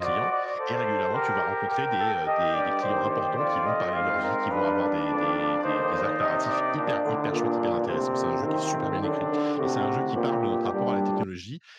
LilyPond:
<<
  \new Staff \with { instrumentName = "Cornet" } { \time 4/4 \key g \phrygian \tempo 4 = 107 d''8 d''8 c''4 bes'4 g''4 | ees''8 d''8 c''8 c''8 d''8 ees''8 f''8 bes'8 | b'8 r8 d''4 c''8 c''8 ees''8 d''8 | r1 |
r1 | }
  \new Staff \with { instrumentName = "Flugelhorn" } { \time 4/4 \key g \phrygian fis'8 r8 a'4 g'8 g'8 bes'8 a'8 | g'4 g'4 f'4 c'4 | d'2 ees'2 | d'8 r8 d'4 c'4 c'4 |
d'4 fis'4 g'4 d'4 | }
  \new Staff \with { instrumentName = "Trombone" } { \clef bass \time 4/4 \key g \phrygian r1 | r1 | r1 | r8 d8 bes,4 c4 ees4 |
d8 d8 c4 bes,4 g4 | }
  \new Staff \with { instrumentName = "Bass trombone" } { \clef bass \time 4/4 \key g \phrygian r1 | r8 g,8 ees,4 f,4 aes,4 | g,8 g,8 f,4 ees,4 c4 | bes,8 a,8 g,8 g,8 a,8 bes,8 c8 f,8 |
fis,8 r8 a,4 g,8 g,8 bes,8 a,8 | }
>>